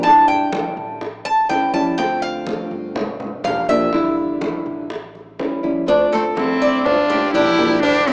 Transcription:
Already playing: upright bass E1
0.03 nylon-string guitar D3 G3 D4 E4, cuban tres A5, high bongo
0.28 cuban tres G5, high bongo, high conga
0.52 nylon-string guitar D3 G3 D4 E4, high bongo, high conga
0.77 upright bass A1, high conga
1.01 muted nylon-string guitar stroke, high bongo, high conga
1.25 upright bass C#2, cuban tres A5, high bongo, high conga
1.49 upright bass D2, nylon-string guitar E3 G3 C#4 E4, cuban tres G5, high bongo, low bongo, high conga
1.73 nylon-string guitar G3 C#4 E4, cuban tres A5, high bongo, high conga
1.98 nylon-string guitar D3 A3 C4 F4, cuban tres G5, high bongo
2.22 cuban tres F5, high conga
2.47 nylon-string guitar D3 A3 C4 F4, high bongo, high conga
2.71 upright bass G1, high conga
2.96 muted nylon-string guitar stroke, high bongo, high conga, low conga
3.20 high conga, low conga
3.44 upright bass E1, nylon-string guitar F3 A#3 D4 G4, cuban tres F5, high bongo, low bongo, high conga
3.69 nylon-string guitar F3 A#3 D4 G4, cuban tres E5, high conga
3.93 nylon-string guitar D3 G3 D4 E4, high bongo, high conga
4.17 high bongo, high conga
4.41 nylon-string guitar D3 G3 D4 E4, high bongo, high conga
4.66 upright bass A1, high conga
4.90 muted nylon-string guitar stroke, high bongo, high conga
5.15 high bongo, high conga
5.39 upright bass D2, nylon-string guitar E3 G3 C#4 E4, high bongo, low bongo, high conga
5.63 nylon-string guitar G3 C#4 E4, high bongo, high conga
5.86 nylon-string guitar D3 A3 C4 F4, cuban tres D4, cowbell, high conga
6.12 cello A3, trumpet C4, cuban tres A4, high conga
6.35 nylon-string guitar D3 A3 C4, cello C4, trumpet E4, cowbell, high conga
6.61 upright bass G1, cuban tres D5, cowbell, high conga
6.84 cello D4, trumpet F4, muted nylon-string guitar stroke, cowbell, high conga, low conga
7.10 cuban tres G4, high conga, low conga
7.32 upright bass E1, nylon-string guitar F3 A#3 D4 G4, cuban tres D4, cello E4, trumpet G4, cowbell, high conga
7.58 nylon-string guitar F3 A#3 D4 G4, cowbell, high conga
7.82 nylon-string guitar D3 G3 D4 E4, cello D4, trumpet G4, cuban tres A#4, cowbell, high conga
8.07 cello C4, trumpet E4, cuban tres G4, cowbell, high conga

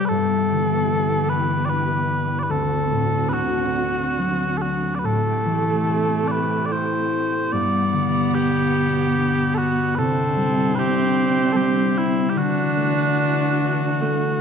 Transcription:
Already playing: harp C3 G3 D#4
0.05 bagpipes A4 B4
0.10 harp G2, string section E3 B3 G4
0.51 harp D3
0.91 harp B3
1.29 bagpipes B4
1.65 harp D4, bagpipes D5
1.70 bagpipes B4
2.39 bagpipes D5
2.43 bagpipes B4
2.49 harp D2, string section D3 C4 F#4, bagpipes A4
2.91 harp A2
3.29 bagpipes B4
3.33 harp D3, bagpipes F#4
4.18 harp F#3
4.58 bagpipes A4
4.62 bagpipes F#4
4.95 bagpipes D5
4.99 bagpipes B4
5.04 harp A2, string section C3 A3 G4, viola A3, bagpipes A4
5.45 harp E3
5.89 harp C4
6.28 bagpipes B4 D5
6.66 bagpipes D5
6.71 harp E4, bagpipes C5
7.52 harp G2, string section B2 G3 F#5, viola B3, bagpipes D5
7.93 harp D3
8.35 harp B3, bagpipes G4
9.18 harp D4
9.55 bagpipes F#4 A4
9.95 harp C3, string section D3 C4 E4, viola C4, bagpipes A4 B4
10.37 harp G3
10.75 harp C3, bagpipes G4 B4
11.53 harp G3, bagpipes G4 A4
11.98 bagpipes E4
12.28 viola E4, bagpipes G4
12.35 harp D3, string section E3 D4 F#4, viola D4, bagpipes F#4
12.77 harp A3
13.18 harp D4
14.01 viola A3, harp A3

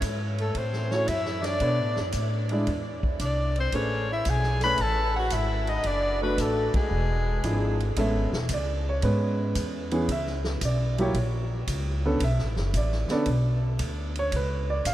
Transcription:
0.02 upright bass G#2, kick, hi-hat pedal, ride
0.38 tenor saxophone A3, soprano saxophone A4, ride
0.55 upright bass A2, tenor saxophone C4, soprano saxophone C5, kick, ride
0.73 snare
0.89 grand piano A3 E4 F#4, tenor saxophone C#4, soprano saxophone C#5, snare
0.94 grand piano C#5
1.07 upright bass F#2, tenor saxophone E4, soprano saxophone E5, kick, hi-hat pedal, ride
1.26 snare
1.42 tenor saxophone D4, snare, ride
1.46 soprano saxophone D5
1.60 upright bass B2, grand piano B3 D4 A4 C#5, kick, ride
1.79 upright bass A2
1.96 upright bass F#2, snare
2.12 upright bass A2, kick, hi-hat pedal, ride
2.49 grand piano G#3 D4 E4 D5, ride
2.67 upright bass E2, kick, ride
3.03 kick
3.19 upright bass C2, tenor saxophone D4, kick, hi-hat pedal, ride
3.25 soprano saxophone D5
3.56 tenor saxophone C4, ride
3.60 soprano saxophone C5
3.72 upright bass A1, grand piano A3 C#4 G#4 B4, tenor saxophone C#4, soprano saxophone C#5, kick, ride
4.12 tenor saxophone E4, soprano saxophone E5
4.25 upright bass B1, kick, hi-hat pedal, ride
4.29 tenor saxophone G#4, soprano saxophone G#5
4.43 snare
4.60 grand piano A3, tenor saxophone B4, soprano saxophone B5, snare, ride
4.64 grand piano C#4 G#4 C#5
4.78 upright bass A1, soprano saxophone A5, kick, ride
4.83 tenor saxophone A4
5.16 tenor saxophone F#4, soprano saxophone F#5
5.30 upright bass G#1, soprano saxophone E5, kick, hi-hat pedal, ride
5.36 tenor saxophone E4
5.67 tenor saxophone D#4, soprano saxophone D#5, ride
5.83 upright bass F#1, tenor saxophone D4, soprano saxophone D5, kick, ride
6.22 grand piano A3 D4 F#4 B4, tenor saxophone B3, soprano saxophone B4
6.38 upright bass A1, tenor saxophone A3, soprano saxophone A4, kick, hi-hat pedal, ride
6.74 tenor saxophone G#3, soprano saxophone G#4, kick, ride
6.91 upright bass E1
7.44 upright bass G#1, grand piano F3 D4 E4 G#4, kick, hi-hat pedal, ride
7.80 ride
7.96 upright bass A1, grand piano G#3 B3 C#4 A4 E5, kick, ride
8.14 upright bass G#1
8.32 upright bass E1, snare
8.49 upright bass C#2, kick, hi-hat pedal, ride
8.54 grand piano D5
8.89 grand piano C#5
9.02 upright bass G#2, grand piano G#3 B3 C#4 B4, kick, ride
9.55 upright bass E2, kick, hi-hat pedal, ride
9.91 grand piano E3 B3 C#4 G#4, ride
10.08 upright bass C#2, grand piano E5, kick, ride
10.27 snare
10.44 snare
10.61 upright bass B1, grand piano D5, kick, hi-hat pedal, ride
10.98 grand piano F#3 A#3 E4 G4 C#5, ride
11.14 upright bass A#1, kick, ride
11.67 upright bass C#2, kick, hi-hat pedal, ride
12.05 grand piano D3 B3 C#4 A4
12.20 upright bass B1, grand piano E5, kick, ride
12.39 upright bass A1, snare
12.57 upright bass F#1, snare
12.74 upright bass A1, grand piano D5, kick, hi-hat pedal, ride
12.92 snare
13.08 grand piano D3 B3 C#4 D5, muted upright bass stroke, snare, ride
13.12 grand piano A4
13.26 upright bass B1, kick, ride
13.79 upright bass D2, kick, hi-hat pedal, ride
14.15 grand piano C#5, ride
14.32 upright bass C#2, kick, ride
14.36 grand piano B4
14.70 grand piano D5
14.85 upright bass A1, grand piano F5, kick, hi-hat pedal, ride

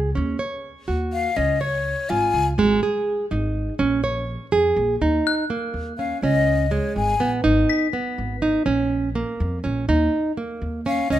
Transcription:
Already playing: upright bass C#2
0.15 upright bass D#2, nylon-string guitar C#4
0.39 nylon-string guitar C#5
0.88 upright bass D#2, nylon-string guitar F#4
1.13 flute F5
1.36 upright bass C#2, nylon-string guitar C#4, flute D#5
1.61 flute C#5, nylon-string guitar C#5
2.10 upright bass G#1, nylon-string guitar F4, flute G#5
2.34 upright bass C#2
2.58 upright bass G#1, nylon-string guitar G#3
2.83 nylon-string guitar G#4
3.31 upright bass G#1, nylon-string guitar D#4
3.79 upright bass A#1, nylon-string guitar C#4
4.04 nylon-string guitar C#5
4.52 upright bass F2, nylon-string guitar G#4
4.76 upright bass A#1
5.01 upright bass D#2, nylon-string guitar D#4
5.27 glockenspiel F#6
5.50 nylon-string guitar A#3
5.74 upright bass D#2
5.98 nylon-string guitar C#4, flute F5
6.22 upright bass C#2, nylon-string guitar C#4, flute D#5
6.71 nylon-string guitar G#3, flute C#5
6.96 upright bass G#1, flute G#5
7.20 upright bass A#1, nylon-string guitar B3
7.44 upright bass G#1, nylon-string guitar D#4
7.69 glockenspiel B6
7.93 nylon-string guitar B3
8.18 upright bass G#1
8.42 nylon-string guitar D#4
8.66 upright bass A#1, nylon-string guitar C#4
9.15 nylon-string guitar A#3
9.40 upright bass F2
9.64 upright bass A#1, nylon-string guitar C#4
9.88 upright bass D#2, nylon-string guitar D#4
10.37 nylon-string guitar A#3
10.61 upright bass D#2
10.86 nylon-string guitar C#4, flute F5
11.10 upright bass C#2, nylon-string guitar C#4, flute D#5

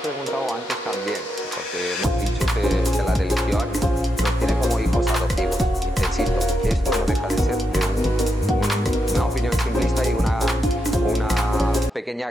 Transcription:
Already playing: fm bass G#1, analog synth pad F#4 A#4, riser
0.04 analog synth pad B3 D#4, open hi-hat
0.26 fm bass G#1, grand piano B3 D#4 F#4 A#4, closed hi-hat
0.49 cross-stick, open hi-hat
0.63 fm bass G#1
0.71 clap, closed hi-hat
0.86 grand piano B3 D#4 F#4 A#4
0.93 fm bass G#1, grand piano B3 D#4 F#4 B4, open hi-hat
1.08 grand piano B3 D#4 F#4 A#4, cross-stick, closed hi-hat
1.15 closed hi-hat, reverse cymbal
1.30 fm bass D#1
1.38 grand piano B3 D#4 F#4 A#4, open hi-hat
1.52 clap, closed hi-hat
2.04 fm bass A#1, analog synth pad C#4 F4 G#4 C5, grand piano C#4 F4 G#4 C5, nylon-string guitar F4, kick, closed hi-hat, impact, shaker
2.19 shaker
2.26 open hi-hat
2.41 fm bass A#1, kick, cross-stick, closed hi-hat, shaker
2.49 clap, shaker
2.63 grand piano C#4 F4 G#4 C5, high conga, shaker
2.71 fm bass A#1, grand piano C#4 F4 G#4 C5, open hi-hat
2.86 grand piano C#4 F4 G#4 C5, closed hi-hat, shaker
2.93 nylon-string guitar G#4, closed hi-hat, shaker
3.07 fm bass A#1, shaker
3.15 kick, open hi-hat
3.30 grand piano C#4 F4 G#4 C5, nylon-string guitar G#4, closed hi-hat, shaker
3.38 clap, open hi-hat, shaker
3.52 fm bass G#1, nylon-string guitar F4, kick, closed hi-hat, high conga, shaker
3.60 open hi-hat
3.74 cross-stick, closed hi-hat, high conga, shaker
3.81 fm bass A#1, grand piano C#4 F4 G#4 C5, nylon-string guitar F4, kick, closed hi-hat, shaker
3.96 shaker
4.04 open hi-hat
4.18 fm bass A#1, cross-stick, closed hi-hat, shaker
4.26 clap, shaker
4.40 grand piano C#4 F4 G#4 C5, shaker
4.49 fm bass A#1, grand piano C#4 F4 G#4 C#5, open hi-hat
4.63 grand piano C#4 F4 G#4 C5, closed hi-hat, shaker
4.71 closed hi-hat, shaker
4.85 fm bass A#1, shaker
4.93 grand piano C#4 F4 G#4 C5, nylon-string guitar F4, kick, open hi-hat
5.08 clap, open hi-hat, shaker
5.15 clap, shaker
5.30 fm bass D#1, kick, cross-stick, closed hi-hat, shaker
5.37 grand piano F#4 A#4 C#5 F5, analog synth pad F#4 A#4, open hi-hat
5.52 closed hi-hat, shaker
5.60 fm bass D#1, grand piano F#4 A#4 C#5 F5, nylon-string guitar F#4, kick, closed hi-hat, shaker
5.75 shaker
5.82 open hi-hat
5.97 fm bass D#1, kick, cross-stick, closed hi-hat, shaker
6.04 clap
6.19 grand piano F#4 A#4 C#5 F5, high conga, shaker
6.26 fm bass D#1, grand piano F#4 A#4 C#5 F5, open hi-hat
6.41 grand piano F#4 A#4 C#5 F5, closed hi-hat, shaker
6.48 nylon-string guitar A#4, closed hi-hat, shaker
6.63 fm bass D#1, shaker
6.71 kick, open hi-hat
6.86 grand piano F#4 A#4 C#5 F5, nylon-string guitar A#4, closed hi-hat, shaker
6.93 clap, open hi-hat, shaker
7.08 fm bass G#1, nylon-string guitar G#4, kick, closed hi-hat, high conga, shaker
7.15 analog synth pad B3 D#4, open hi-hat
7.30 cross-stick, closed hi-hat, high conga, shaker
7.37 fm bass G#1, grand piano B3 D#4 F#4 A#4, nylon-string guitar F#4, kick, closed hi-hat, shaker
7.52 shaker
7.60 open hi-hat
7.74 fm bass G#1, cross-stick, closed hi-hat, shaker
7.82 clap, shaker
7.97 grand piano B3 D#4 F#4 A#4, shaker
8.04 fm bass G#1, grand piano B3 D#4 F#4 B4, open hi-hat
8.19 grand piano B3 D#4 F#4 A#4, closed hi-hat, shaker
8.26 closed hi-hat, shaker
8.41 fm bass G#2, shaker
8.49 grand piano B3 D#4 F#4 A#4, nylon-string guitar F#4, kick, open hi-hat
8.63 clap, open hi-hat, shaker
8.71 clap, shaker
8.86 fm bass G#1, grand piano B3 D#4 F#4 A#4, kick, cross-stick, closed hi-hat, shaker
8.93 grand piano B3 D#4 F#4 A#4, open hi-hat
9.08 closed hi-hat, shaker
9.15 fm bass A#1, analog synth pad C4 C#4 F4 G#4, grand piano C#4 F4 G#4 C5, nylon-string guitar F4, kick, closed hi-hat, shaker
9.31 shaker
9.37 open hi-hat
9.52 fm bass A#1, kick, cross-stick, closed hi-hat, shaker
9.59 clap, shaker
9.74 grand piano C#4 F4 G#4 C5, high conga, shaker
9.82 fm bass A#1, grand piano C#4 F4 G#4, open hi-hat
9.97 grand piano C#4 F4 G#4 C5, closed hi-hat, shaker
10.04 nylon-string guitar G#4, closed hi-hat, shaker
10.19 fm bass A#1, shaker
10.26 kick, open hi-hat
10.41 grand piano C#4 F4 G#4 C5, nylon-string guitar G#4, closed hi-hat, shaker
10.49 clap, open hi-hat, shaker
10.63 fm bass G#1, nylon-string guitar F4, kick, closed hi-hat, high conga, shaker
10.71 open hi-hat
10.85 cross-stick, closed hi-hat, high conga, shaker
10.93 fm bass A#1, grand piano C#4 F4 G#4 C5, nylon-string guitar F4, kick, closed hi-hat, shaker
11.09 shaker
11.15 open hi-hat
11.30 fm bass A#1, cross-stick, closed hi-hat, shaker
11.37 clap, shaker
11.52 grand piano C#4 F4 G#4 C5, shaker
11.60 fm bass A#1, grand piano C#4 F4 G#4 C#5, open hi-hat
11.74 grand piano C#4 F4 G#4 C5, closed hi-hat, shaker
11.82 closed hi-hat, shaker

